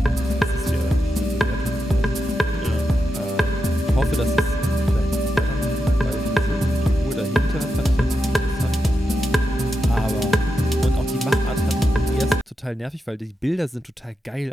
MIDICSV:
0, 0, Header, 1, 5, 480
1, 0, Start_track
1, 0, Tempo, 495868
1, 1843, Time_signature, 4, 2, 24, 8
1, 12014, End_track
2, 0, Start_track
2, 0, Title_t, "Analog synth pad"
2, 0, Program_c, 0, 89
2, 0, Note_on_c, 0, 48, 81
2, 0, Note_on_c, 0, 55, 70
2, 0, Note_on_c, 0, 74, 84
2, 7591, Note_off_c, 0, 74, 0
2, 7607, Note_on_c, 0, 67, 85
2, 12014, Note_off_c, 0, 48, 0
2, 12014, Note_off_c, 0, 55, 0
2, 12014, Note_off_c, 0, 67, 0
2, 12014, End_track
3, 0, Start_track
3, 0, Title_t, "Kalimba"
3, 0, Program_c, 1, 108
3, 162, Note_on_c, 1, 55, 74
3, 281, Note_off_c, 1, 55, 0
3, 404, Note_on_c, 1, 67, 77
3, 474, Note_off_c, 1, 67, 0
3, 641, Note_on_c, 1, 60, 74
3, 767, Note_off_c, 1, 60, 0
3, 882, Note_on_c, 1, 63, 101
3, 954, Note_off_c, 1, 63, 0
3, 1122, Note_on_c, 1, 58, 71
3, 1194, Note_off_c, 1, 58, 0
3, 1361, Note_on_c, 1, 60, 100
3, 1487, Note_off_c, 1, 60, 0
3, 1602, Note_on_c, 1, 55, 78
3, 1721, Note_off_c, 1, 55, 0
3, 1842, Note_on_c, 1, 67, 84
3, 1913, Note_off_c, 1, 67, 0
3, 2082, Note_on_c, 1, 60, 71
3, 2208, Note_off_c, 1, 60, 0
3, 2322, Note_on_c, 1, 63, 92
3, 2393, Note_off_c, 1, 63, 0
3, 2561, Note_on_c, 1, 58, 74
3, 2633, Note_off_c, 1, 58, 0
3, 2803, Note_on_c, 1, 60, 102
3, 2928, Note_off_c, 1, 60, 0
3, 3043, Note_on_c, 1, 55, 73
3, 3161, Note_off_c, 1, 55, 0
3, 3281, Note_on_c, 1, 67, 82
3, 3353, Note_off_c, 1, 67, 0
3, 3522, Note_on_c, 1, 60, 81
3, 3647, Note_off_c, 1, 60, 0
3, 3760, Note_on_c, 1, 63, 100
3, 3833, Note_off_c, 1, 63, 0
3, 4001, Note_on_c, 1, 58, 77
3, 4073, Note_off_c, 1, 58, 0
3, 4242, Note_on_c, 1, 60, 93
3, 4368, Note_off_c, 1, 60, 0
3, 4483, Note_on_c, 1, 55, 76
3, 4601, Note_off_c, 1, 55, 0
3, 4722, Note_on_c, 1, 67, 85
3, 4794, Note_off_c, 1, 67, 0
3, 4962, Note_on_c, 1, 60, 72
3, 5088, Note_off_c, 1, 60, 0
3, 5200, Note_on_c, 1, 63, 103
3, 5272, Note_off_c, 1, 63, 0
3, 5441, Note_on_c, 1, 58, 78
3, 5513, Note_off_c, 1, 58, 0
3, 5682, Note_on_c, 1, 60, 101
3, 5807, Note_off_c, 1, 60, 0
3, 5921, Note_on_c, 1, 55, 74
3, 6040, Note_off_c, 1, 55, 0
3, 6162, Note_on_c, 1, 67, 81
3, 6233, Note_off_c, 1, 67, 0
3, 6400, Note_on_c, 1, 60, 69
3, 6526, Note_off_c, 1, 60, 0
3, 6640, Note_on_c, 1, 63, 99
3, 6713, Note_off_c, 1, 63, 0
3, 6882, Note_on_c, 1, 60, 74
3, 6953, Note_off_c, 1, 60, 0
3, 7120, Note_on_c, 1, 60, 81
3, 7240, Note_off_c, 1, 60, 0
3, 7253, Note_on_c, 1, 63, 78
3, 7351, Note_off_c, 1, 63, 0
3, 7362, Note_on_c, 1, 60, 72
3, 7488, Note_off_c, 1, 60, 0
3, 7601, Note_on_c, 1, 60, 104
3, 7727, Note_off_c, 1, 60, 0
3, 7841, Note_on_c, 1, 55, 76
3, 7960, Note_off_c, 1, 55, 0
3, 8082, Note_on_c, 1, 67, 81
3, 8153, Note_off_c, 1, 67, 0
3, 8320, Note_on_c, 1, 60, 72
3, 8447, Note_off_c, 1, 60, 0
3, 8562, Note_on_c, 1, 63, 101
3, 8633, Note_off_c, 1, 63, 0
3, 8802, Note_on_c, 1, 58, 72
3, 8873, Note_off_c, 1, 58, 0
3, 9041, Note_on_c, 1, 60, 101
3, 9167, Note_off_c, 1, 60, 0
3, 9284, Note_on_c, 1, 55, 75
3, 9402, Note_off_c, 1, 55, 0
3, 9525, Note_on_c, 1, 67, 84
3, 9595, Note_off_c, 1, 67, 0
3, 9763, Note_on_c, 1, 60, 74
3, 9888, Note_off_c, 1, 60, 0
3, 10003, Note_on_c, 1, 63, 100
3, 10074, Note_off_c, 1, 63, 0
3, 10244, Note_on_c, 1, 58, 75
3, 10314, Note_off_c, 1, 58, 0
3, 10481, Note_on_c, 1, 60, 105
3, 10607, Note_off_c, 1, 60, 0
3, 10722, Note_on_c, 1, 55, 71
3, 10841, Note_off_c, 1, 55, 0
3, 10962, Note_on_c, 1, 67, 82
3, 11034, Note_off_c, 1, 67, 0
3, 11202, Note_on_c, 1, 60, 77
3, 11327, Note_off_c, 1, 60, 0
3, 11445, Note_on_c, 1, 63, 98
3, 11515, Note_off_c, 1, 63, 0
3, 11683, Note_on_c, 1, 58, 76
3, 11754, Note_off_c, 1, 58, 0
3, 11924, Note_on_c, 1, 60, 96
3, 12014, Note_off_c, 1, 60, 0
3, 12014, End_track
4, 0, Start_track
4, 0, Title_t, "808-style bass"
4, 0, Program_c, 2, 38
4, 0, Note_on_c, 2, 36, 100
4, 576, Note_off_c, 2, 36, 0
4, 642, Note_on_c, 2, 38, 92
4, 1124, Note_on_c, 2, 34, 96
4, 1138, Note_off_c, 2, 38, 0
4, 2257, Note_off_c, 2, 34, 0
4, 2565, Note_on_c, 2, 38, 91
4, 2977, Note_off_c, 2, 38, 0
4, 3524, Note_on_c, 2, 39, 105
4, 3680, Note_off_c, 2, 39, 0
4, 3765, Note_on_c, 2, 36, 95
4, 4417, Note_off_c, 2, 36, 0
4, 4483, Note_on_c, 2, 38, 93
4, 4965, Note_on_c, 2, 34, 99
4, 4979, Note_off_c, 2, 38, 0
4, 6097, Note_off_c, 2, 34, 0
4, 6403, Note_on_c, 2, 38, 94
4, 6816, Note_off_c, 2, 38, 0
4, 7494, Note_on_c, 2, 34, 87
4, 7561, Note_off_c, 2, 34, 0
4, 7604, Note_on_c, 2, 36, 101
4, 8257, Note_off_c, 2, 36, 0
4, 8323, Note_on_c, 2, 38, 90
4, 8806, Note_on_c, 2, 34, 98
4, 8820, Note_off_c, 2, 38, 0
4, 9937, Note_off_c, 2, 34, 0
4, 10243, Note_on_c, 2, 38, 94
4, 10656, Note_off_c, 2, 38, 0
4, 11205, Note_on_c, 2, 39, 105
4, 11361, Note_off_c, 2, 39, 0
4, 11444, Note_on_c, 2, 36, 100
4, 12014, Note_off_c, 2, 36, 0
4, 12014, End_track
5, 0, Start_track
5, 0, Title_t, "Drums"
5, 53, Note_on_c, 9, 63, 94
5, 54, Note_on_c, 9, 37, 61
5, 54, Note_on_c, 9, 45, 75
5, 150, Note_off_c, 9, 63, 0
5, 151, Note_off_c, 9, 37, 0
5, 151, Note_off_c, 9, 45, 0
5, 164, Note_on_c, 9, 82, 94
5, 261, Note_off_c, 9, 82, 0
5, 290, Note_on_c, 9, 63, 94
5, 295, Note_on_c, 9, 82, 51
5, 387, Note_off_c, 9, 63, 0
5, 392, Note_off_c, 9, 82, 0
5, 402, Note_on_c, 9, 36, 118
5, 404, Note_on_c, 9, 37, 116
5, 406, Note_on_c, 9, 82, 41
5, 499, Note_off_c, 9, 36, 0
5, 501, Note_off_c, 9, 37, 0
5, 503, Note_off_c, 9, 82, 0
5, 639, Note_on_c, 9, 64, 90
5, 645, Note_on_c, 9, 45, 81
5, 647, Note_on_c, 9, 82, 90
5, 736, Note_off_c, 9, 64, 0
5, 742, Note_off_c, 9, 45, 0
5, 744, Note_off_c, 9, 82, 0
5, 779, Note_on_c, 9, 82, 54
5, 876, Note_off_c, 9, 82, 0
5, 883, Note_on_c, 9, 36, 113
5, 886, Note_on_c, 9, 82, 38
5, 980, Note_off_c, 9, 36, 0
5, 983, Note_off_c, 9, 82, 0
5, 1124, Note_on_c, 9, 82, 92
5, 1127, Note_on_c, 9, 63, 100
5, 1221, Note_off_c, 9, 82, 0
5, 1223, Note_off_c, 9, 63, 0
5, 1257, Note_on_c, 9, 82, 55
5, 1354, Note_off_c, 9, 82, 0
5, 1363, Note_on_c, 9, 37, 107
5, 1364, Note_on_c, 9, 36, 113
5, 1366, Note_on_c, 9, 82, 38
5, 1373, Note_on_c, 9, 63, 99
5, 1460, Note_off_c, 9, 37, 0
5, 1461, Note_off_c, 9, 36, 0
5, 1462, Note_off_c, 9, 82, 0
5, 1470, Note_off_c, 9, 63, 0
5, 1601, Note_on_c, 9, 63, 100
5, 1604, Note_on_c, 9, 45, 77
5, 1606, Note_on_c, 9, 82, 87
5, 1698, Note_off_c, 9, 63, 0
5, 1701, Note_off_c, 9, 45, 0
5, 1703, Note_off_c, 9, 82, 0
5, 1737, Note_on_c, 9, 82, 56
5, 1834, Note_off_c, 9, 82, 0
5, 1844, Note_on_c, 9, 36, 124
5, 1845, Note_on_c, 9, 63, 70
5, 1845, Note_on_c, 9, 82, 39
5, 1941, Note_off_c, 9, 36, 0
5, 1941, Note_off_c, 9, 82, 0
5, 1942, Note_off_c, 9, 63, 0
5, 1975, Note_on_c, 9, 37, 64
5, 1975, Note_on_c, 9, 45, 79
5, 1981, Note_on_c, 9, 63, 92
5, 2072, Note_off_c, 9, 37, 0
5, 2072, Note_off_c, 9, 45, 0
5, 2077, Note_off_c, 9, 63, 0
5, 2086, Note_on_c, 9, 82, 96
5, 2183, Note_off_c, 9, 82, 0
5, 2214, Note_on_c, 9, 63, 100
5, 2217, Note_on_c, 9, 82, 55
5, 2311, Note_off_c, 9, 63, 0
5, 2314, Note_off_c, 9, 82, 0
5, 2323, Note_on_c, 9, 37, 113
5, 2324, Note_on_c, 9, 36, 126
5, 2325, Note_on_c, 9, 82, 42
5, 2420, Note_off_c, 9, 37, 0
5, 2421, Note_off_c, 9, 36, 0
5, 2422, Note_off_c, 9, 82, 0
5, 2462, Note_on_c, 9, 64, 86
5, 2559, Note_off_c, 9, 64, 0
5, 2561, Note_on_c, 9, 64, 102
5, 2562, Note_on_c, 9, 45, 85
5, 2564, Note_on_c, 9, 82, 95
5, 2658, Note_off_c, 9, 64, 0
5, 2659, Note_off_c, 9, 45, 0
5, 2661, Note_off_c, 9, 82, 0
5, 2698, Note_on_c, 9, 82, 56
5, 2795, Note_off_c, 9, 82, 0
5, 2804, Note_on_c, 9, 36, 122
5, 2807, Note_on_c, 9, 82, 41
5, 2901, Note_off_c, 9, 36, 0
5, 2904, Note_off_c, 9, 82, 0
5, 3046, Note_on_c, 9, 82, 98
5, 3142, Note_off_c, 9, 82, 0
5, 3180, Note_on_c, 9, 82, 59
5, 3277, Note_off_c, 9, 82, 0
5, 3284, Note_on_c, 9, 36, 126
5, 3284, Note_on_c, 9, 37, 107
5, 3286, Note_on_c, 9, 82, 42
5, 3288, Note_on_c, 9, 63, 99
5, 3381, Note_off_c, 9, 36, 0
5, 3381, Note_off_c, 9, 37, 0
5, 3383, Note_off_c, 9, 82, 0
5, 3385, Note_off_c, 9, 63, 0
5, 3524, Note_on_c, 9, 63, 94
5, 3527, Note_on_c, 9, 82, 97
5, 3620, Note_off_c, 9, 63, 0
5, 3624, Note_off_c, 9, 82, 0
5, 3658, Note_on_c, 9, 82, 55
5, 3755, Note_off_c, 9, 82, 0
5, 3764, Note_on_c, 9, 36, 127
5, 3766, Note_on_c, 9, 82, 39
5, 3769, Note_on_c, 9, 63, 62
5, 3861, Note_off_c, 9, 36, 0
5, 3863, Note_off_c, 9, 82, 0
5, 3866, Note_off_c, 9, 63, 0
5, 3893, Note_on_c, 9, 37, 63
5, 3893, Note_on_c, 9, 45, 80
5, 3900, Note_on_c, 9, 63, 99
5, 3990, Note_off_c, 9, 37, 0
5, 3990, Note_off_c, 9, 45, 0
5, 3997, Note_off_c, 9, 63, 0
5, 4005, Note_on_c, 9, 82, 98
5, 4102, Note_off_c, 9, 82, 0
5, 4133, Note_on_c, 9, 63, 101
5, 4137, Note_on_c, 9, 82, 54
5, 4230, Note_off_c, 9, 63, 0
5, 4234, Note_off_c, 9, 82, 0
5, 4243, Note_on_c, 9, 37, 116
5, 4244, Note_on_c, 9, 36, 127
5, 4245, Note_on_c, 9, 82, 42
5, 4339, Note_off_c, 9, 37, 0
5, 4341, Note_off_c, 9, 36, 0
5, 4342, Note_off_c, 9, 82, 0
5, 4482, Note_on_c, 9, 45, 88
5, 4485, Note_on_c, 9, 64, 86
5, 4485, Note_on_c, 9, 82, 97
5, 4579, Note_off_c, 9, 45, 0
5, 4581, Note_off_c, 9, 82, 0
5, 4582, Note_off_c, 9, 64, 0
5, 4617, Note_on_c, 9, 82, 55
5, 4713, Note_off_c, 9, 82, 0
5, 4723, Note_on_c, 9, 36, 120
5, 4723, Note_on_c, 9, 82, 43
5, 4820, Note_off_c, 9, 36, 0
5, 4820, Note_off_c, 9, 82, 0
5, 4961, Note_on_c, 9, 63, 112
5, 4962, Note_on_c, 9, 82, 92
5, 5058, Note_off_c, 9, 63, 0
5, 5059, Note_off_c, 9, 82, 0
5, 5095, Note_on_c, 9, 82, 57
5, 5192, Note_off_c, 9, 82, 0
5, 5202, Note_on_c, 9, 37, 105
5, 5202, Note_on_c, 9, 63, 101
5, 5203, Note_on_c, 9, 36, 127
5, 5204, Note_on_c, 9, 82, 42
5, 5299, Note_off_c, 9, 37, 0
5, 5299, Note_off_c, 9, 63, 0
5, 5300, Note_off_c, 9, 36, 0
5, 5301, Note_off_c, 9, 82, 0
5, 5440, Note_on_c, 9, 63, 91
5, 5441, Note_on_c, 9, 45, 90
5, 5443, Note_on_c, 9, 82, 94
5, 5537, Note_off_c, 9, 45, 0
5, 5537, Note_off_c, 9, 63, 0
5, 5539, Note_off_c, 9, 82, 0
5, 5575, Note_on_c, 9, 82, 59
5, 5672, Note_off_c, 9, 82, 0
5, 5683, Note_on_c, 9, 36, 123
5, 5683, Note_on_c, 9, 82, 39
5, 5685, Note_on_c, 9, 63, 62
5, 5780, Note_off_c, 9, 36, 0
5, 5780, Note_off_c, 9, 82, 0
5, 5782, Note_off_c, 9, 63, 0
5, 5811, Note_on_c, 9, 63, 92
5, 5814, Note_on_c, 9, 37, 62
5, 5814, Note_on_c, 9, 45, 83
5, 5907, Note_off_c, 9, 63, 0
5, 5911, Note_off_c, 9, 37, 0
5, 5911, Note_off_c, 9, 45, 0
5, 5924, Note_on_c, 9, 82, 98
5, 6021, Note_off_c, 9, 82, 0
5, 6055, Note_on_c, 9, 63, 85
5, 6056, Note_on_c, 9, 82, 52
5, 6152, Note_off_c, 9, 63, 0
5, 6152, Note_off_c, 9, 82, 0
5, 6162, Note_on_c, 9, 36, 126
5, 6162, Note_on_c, 9, 37, 107
5, 6164, Note_on_c, 9, 82, 42
5, 6259, Note_off_c, 9, 36, 0
5, 6259, Note_off_c, 9, 37, 0
5, 6261, Note_off_c, 9, 82, 0
5, 6295, Note_on_c, 9, 64, 89
5, 6392, Note_off_c, 9, 64, 0
5, 6399, Note_on_c, 9, 64, 88
5, 6402, Note_on_c, 9, 45, 91
5, 6404, Note_on_c, 9, 82, 100
5, 6496, Note_off_c, 9, 64, 0
5, 6498, Note_off_c, 9, 45, 0
5, 6501, Note_off_c, 9, 82, 0
5, 6535, Note_on_c, 9, 82, 55
5, 6632, Note_off_c, 9, 82, 0
5, 6642, Note_on_c, 9, 36, 127
5, 6644, Note_on_c, 9, 82, 42
5, 6739, Note_off_c, 9, 36, 0
5, 6740, Note_off_c, 9, 82, 0
5, 6885, Note_on_c, 9, 82, 97
5, 6982, Note_off_c, 9, 82, 0
5, 7016, Note_on_c, 9, 82, 58
5, 7113, Note_off_c, 9, 82, 0
5, 7123, Note_on_c, 9, 36, 127
5, 7123, Note_on_c, 9, 37, 97
5, 7125, Note_on_c, 9, 63, 114
5, 7126, Note_on_c, 9, 82, 41
5, 7220, Note_off_c, 9, 36, 0
5, 7220, Note_off_c, 9, 37, 0
5, 7222, Note_off_c, 9, 63, 0
5, 7222, Note_off_c, 9, 82, 0
5, 7363, Note_on_c, 9, 63, 103
5, 7365, Note_on_c, 9, 82, 98
5, 7460, Note_off_c, 9, 63, 0
5, 7462, Note_off_c, 9, 82, 0
5, 7498, Note_on_c, 9, 82, 56
5, 7595, Note_off_c, 9, 82, 0
5, 7603, Note_on_c, 9, 36, 124
5, 7604, Note_on_c, 9, 42, 46
5, 7606, Note_on_c, 9, 63, 70
5, 7606, Note_on_c, 9, 82, 41
5, 7700, Note_off_c, 9, 36, 0
5, 7701, Note_off_c, 9, 42, 0
5, 7703, Note_off_c, 9, 63, 0
5, 7703, Note_off_c, 9, 82, 0
5, 7733, Note_on_c, 9, 63, 87
5, 7736, Note_on_c, 9, 37, 57
5, 7736, Note_on_c, 9, 45, 81
5, 7830, Note_off_c, 9, 63, 0
5, 7833, Note_off_c, 9, 37, 0
5, 7833, Note_off_c, 9, 45, 0
5, 7845, Note_on_c, 9, 82, 92
5, 7942, Note_off_c, 9, 82, 0
5, 7974, Note_on_c, 9, 42, 56
5, 7976, Note_on_c, 9, 82, 51
5, 7981, Note_on_c, 9, 63, 86
5, 8071, Note_off_c, 9, 42, 0
5, 8073, Note_off_c, 9, 82, 0
5, 8077, Note_off_c, 9, 63, 0
5, 8083, Note_on_c, 9, 36, 120
5, 8084, Note_on_c, 9, 37, 104
5, 8084, Note_on_c, 9, 42, 46
5, 8087, Note_on_c, 9, 82, 41
5, 8180, Note_off_c, 9, 36, 0
5, 8181, Note_off_c, 9, 37, 0
5, 8181, Note_off_c, 9, 42, 0
5, 8183, Note_off_c, 9, 82, 0
5, 8324, Note_on_c, 9, 45, 90
5, 8324, Note_on_c, 9, 64, 81
5, 8326, Note_on_c, 9, 82, 91
5, 8421, Note_off_c, 9, 45, 0
5, 8421, Note_off_c, 9, 64, 0
5, 8423, Note_off_c, 9, 82, 0
5, 8456, Note_on_c, 9, 42, 57
5, 8459, Note_on_c, 9, 82, 51
5, 8553, Note_off_c, 9, 42, 0
5, 8555, Note_off_c, 9, 82, 0
5, 8564, Note_on_c, 9, 36, 118
5, 8565, Note_on_c, 9, 42, 46
5, 8567, Note_on_c, 9, 82, 39
5, 8660, Note_off_c, 9, 36, 0
5, 8662, Note_off_c, 9, 42, 0
5, 8664, Note_off_c, 9, 82, 0
5, 8807, Note_on_c, 9, 63, 97
5, 8808, Note_on_c, 9, 82, 95
5, 8903, Note_off_c, 9, 63, 0
5, 8905, Note_off_c, 9, 82, 0
5, 8937, Note_on_c, 9, 42, 57
5, 8939, Note_on_c, 9, 82, 56
5, 9034, Note_off_c, 9, 42, 0
5, 9036, Note_off_c, 9, 82, 0
5, 9042, Note_on_c, 9, 63, 112
5, 9043, Note_on_c, 9, 36, 120
5, 9043, Note_on_c, 9, 37, 99
5, 9043, Note_on_c, 9, 42, 44
5, 9045, Note_on_c, 9, 82, 39
5, 9139, Note_off_c, 9, 63, 0
5, 9140, Note_off_c, 9, 36, 0
5, 9140, Note_off_c, 9, 37, 0
5, 9140, Note_off_c, 9, 42, 0
5, 9142, Note_off_c, 9, 82, 0
5, 9283, Note_on_c, 9, 45, 85
5, 9285, Note_on_c, 9, 82, 96
5, 9288, Note_on_c, 9, 63, 88
5, 9380, Note_off_c, 9, 45, 0
5, 9382, Note_off_c, 9, 82, 0
5, 9385, Note_off_c, 9, 63, 0
5, 9414, Note_on_c, 9, 42, 57
5, 9416, Note_on_c, 9, 82, 52
5, 9511, Note_off_c, 9, 42, 0
5, 9513, Note_off_c, 9, 82, 0
5, 9520, Note_on_c, 9, 42, 47
5, 9523, Note_on_c, 9, 36, 114
5, 9523, Note_on_c, 9, 82, 37
5, 9524, Note_on_c, 9, 63, 60
5, 9617, Note_off_c, 9, 42, 0
5, 9619, Note_off_c, 9, 82, 0
5, 9620, Note_off_c, 9, 36, 0
5, 9621, Note_off_c, 9, 63, 0
5, 9652, Note_on_c, 9, 63, 84
5, 9653, Note_on_c, 9, 37, 57
5, 9653, Note_on_c, 9, 45, 84
5, 9749, Note_off_c, 9, 63, 0
5, 9750, Note_off_c, 9, 37, 0
5, 9750, Note_off_c, 9, 45, 0
5, 9763, Note_on_c, 9, 82, 90
5, 9860, Note_off_c, 9, 82, 0
5, 9894, Note_on_c, 9, 42, 55
5, 9896, Note_on_c, 9, 82, 54
5, 9902, Note_on_c, 9, 63, 90
5, 9990, Note_off_c, 9, 42, 0
5, 9993, Note_off_c, 9, 82, 0
5, 9999, Note_off_c, 9, 63, 0
5, 10002, Note_on_c, 9, 37, 101
5, 10002, Note_on_c, 9, 42, 49
5, 10004, Note_on_c, 9, 36, 120
5, 10004, Note_on_c, 9, 82, 39
5, 10099, Note_off_c, 9, 37, 0
5, 10099, Note_off_c, 9, 42, 0
5, 10100, Note_off_c, 9, 36, 0
5, 10101, Note_off_c, 9, 82, 0
5, 10135, Note_on_c, 9, 64, 78
5, 10232, Note_off_c, 9, 64, 0
5, 10242, Note_on_c, 9, 45, 86
5, 10244, Note_on_c, 9, 82, 93
5, 10245, Note_on_c, 9, 64, 92
5, 10339, Note_off_c, 9, 45, 0
5, 10341, Note_off_c, 9, 64, 0
5, 10341, Note_off_c, 9, 82, 0
5, 10374, Note_on_c, 9, 42, 58
5, 10376, Note_on_c, 9, 82, 53
5, 10471, Note_off_c, 9, 42, 0
5, 10473, Note_off_c, 9, 82, 0
5, 10482, Note_on_c, 9, 42, 45
5, 10483, Note_on_c, 9, 36, 114
5, 10484, Note_on_c, 9, 82, 38
5, 10578, Note_off_c, 9, 42, 0
5, 10580, Note_off_c, 9, 36, 0
5, 10581, Note_off_c, 9, 82, 0
5, 10724, Note_on_c, 9, 82, 93
5, 10821, Note_off_c, 9, 82, 0
5, 10853, Note_on_c, 9, 42, 61
5, 10855, Note_on_c, 9, 82, 53
5, 10950, Note_off_c, 9, 42, 0
5, 10952, Note_off_c, 9, 82, 0
5, 10960, Note_on_c, 9, 63, 107
5, 10962, Note_on_c, 9, 37, 97
5, 10962, Note_on_c, 9, 42, 45
5, 10963, Note_on_c, 9, 36, 115
5, 10964, Note_on_c, 9, 82, 35
5, 11057, Note_off_c, 9, 63, 0
5, 11058, Note_off_c, 9, 37, 0
5, 11058, Note_off_c, 9, 42, 0
5, 11060, Note_off_c, 9, 36, 0
5, 11061, Note_off_c, 9, 82, 0
5, 11200, Note_on_c, 9, 63, 86
5, 11203, Note_on_c, 9, 82, 85
5, 11297, Note_off_c, 9, 63, 0
5, 11300, Note_off_c, 9, 82, 0
5, 11334, Note_on_c, 9, 42, 63
5, 11336, Note_on_c, 9, 82, 53
5, 11430, Note_off_c, 9, 42, 0
5, 11433, Note_off_c, 9, 82, 0
5, 11442, Note_on_c, 9, 42, 48
5, 11443, Note_on_c, 9, 36, 117
5, 11443, Note_on_c, 9, 63, 67
5, 11444, Note_on_c, 9, 82, 39
5, 11538, Note_off_c, 9, 42, 0
5, 11540, Note_off_c, 9, 36, 0
5, 11540, Note_off_c, 9, 63, 0
5, 11540, Note_off_c, 9, 82, 0
5, 11574, Note_on_c, 9, 37, 58
5, 11574, Note_on_c, 9, 45, 75
5, 11579, Note_on_c, 9, 63, 86
5, 11671, Note_off_c, 9, 37, 0
5, 11671, Note_off_c, 9, 45, 0
5, 11676, Note_off_c, 9, 63, 0
5, 11683, Note_on_c, 9, 82, 87
5, 11779, Note_off_c, 9, 82, 0
5, 11813, Note_on_c, 9, 42, 59
5, 11815, Note_on_c, 9, 82, 50
5, 11816, Note_on_c, 9, 63, 91
5, 11910, Note_off_c, 9, 42, 0
5, 11912, Note_off_c, 9, 82, 0
5, 11913, Note_off_c, 9, 63, 0
5, 11922, Note_on_c, 9, 37, 104
5, 11922, Note_on_c, 9, 42, 47
5, 11923, Note_on_c, 9, 36, 118
5, 11924, Note_on_c, 9, 82, 39
5, 12014, Note_off_c, 9, 36, 0
5, 12014, Note_off_c, 9, 37, 0
5, 12014, Note_off_c, 9, 42, 0
5, 12014, Note_off_c, 9, 82, 0
5, 12014, End_track
0, 0, End_of_file